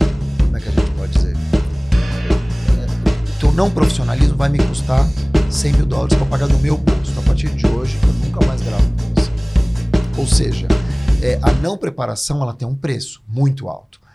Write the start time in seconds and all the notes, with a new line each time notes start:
0.00 C#2, kick, snare, closed hi-hat
0.21 C#2, open hi-hat
0.39 C#2, kick, closed hi-hat
0.59 open hi-hat
0.68 C#2
0.78 kick, snare, closed hi-hat
0.97 C#2, open hi-hat
1.15 C#2, kick, closed hi-hat
1.34 D#2, open hi-hat
1.53 C#2, kick, snare, closed hi-hat
1.73 C#2, open hi-hat
1.92 A#1, kick, crash
2.11 A#1, hi-hat pedal, open hi-hat
2.30 A#1, kick, snare, hi-hat pedal, open hi-hat
2.49 A#1, hi-hat pedal, open hi-hat
2.68 A#1, kick, hi-hat pedal, open hi-hat
2.87 A#1, hi-hat pedal, open hi-hat
3.06 A#1, kick, snare, hi-hat pedal, open hi-hat
3.25 G#1, hi-hat pedal, open hi-hat
3.44 A#1, kick, hi-hat pedal, open hi-hat
3.63 A#1, hi-hat pedal, open hi-hat
3.82 A#1, kick, snare, hi-hat pedal, open hi-hat
4.01 A#1, hi-hat pedal, open hi-hat
4.21 A#1, kick, hi-hat pedal, open hi-hat
4.40 A#1, hi-hat pedal, open hi-hat
4.59 A#1, kick, snare, hi-hat pedal, open hi-hat
4.79 C#2, hi-hat pedal, open hi-hat
4.97 kick, hi-hat pedal, open hi-hat
5.16 C#2, hi-hat pedal, open hi-hat
5.35 C#2, kick, snare, hi-hat pedal, open hi-hat
5.54 C#2, hi-hat pedal, open hi-hat
5.73 C#2, kick, hi-hat pedal, open hi-hat
5.92 C#2, hi-hat pedal, open hi-hat
6.11 C#2, kick, snare, hi-hat pedal, open hi-hat
6.31 C2, hi-hat pedal, open hi-hat
6.50 C#2, kick, hi-hat pedal, open hi-hat
6.69 C#2, hi-hat pedal, open hi-hat
6.87 C#2, kick, snare, hi-hat pedal, open hi-hat
7.07 C#2, hi-hat pedal, open hi-hat
7.26 C#2, kick, hi-hat pedal, open hi-hat
7.45 C#2, hi-hat pedal, open hi-hat
7.64 C#2, kick, snare, hi-hat pedal, open hi-hat
7.84 G#1, hi-hat pedal, open hi-hat
8.03 A#1, kick, hi-hat pedal, open hi-hat
8.22 A#1, hi-hat pedal, open hi-hat
8.41 A#1, kick, snare, hi-hat pedal, open hi-hat
8.60 A#1, hi-hat pedal, open hi-hat
8.79 A#1, kick, hi-hat pedal, open hi-hat
8.98 A#1, hi-hat pedal, open hi-hat
9.17 kick, snare, hi-hat pedal, open hi-hat
9.37 G#1, hi-hat pedal, open hi-hat
9.55 A#1, kick, hi-hat pedal, open hi-hat
9.75 A#1, hi-hat pedal, open hi-hat
9.94 A#1, kick, snare, hi-hat pedal, open hi-hat
10.13 A#1, hi-hat pedal, open hi-hat
10.32 A#1, kick, hi-hat pedal, open hi-hat
10.51 A#1, hi-hat pedal, open hi-hat
10.70 A#1, kick, snare, hi-hat pedal, open hi-hat
10.89 C#2, hi-hat pedal, open hi-hat
11.08 kick, hi-hat pedal, open hi-hat
11.27 C#2, hi-hat pedal, open hi-hat
11.46 C#2, kick, snare, hi-hat pedal, open hi-hat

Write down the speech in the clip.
como é que a gente pode dizer? É, é, o teu não profissionalismo vai me custar 100 mil dólares que eu vou pagar no meu bolso. Então, a partir de hoje, eu nunca mais gravo com você. Ou seja, é, a não preparação ela tem um preço muito alto.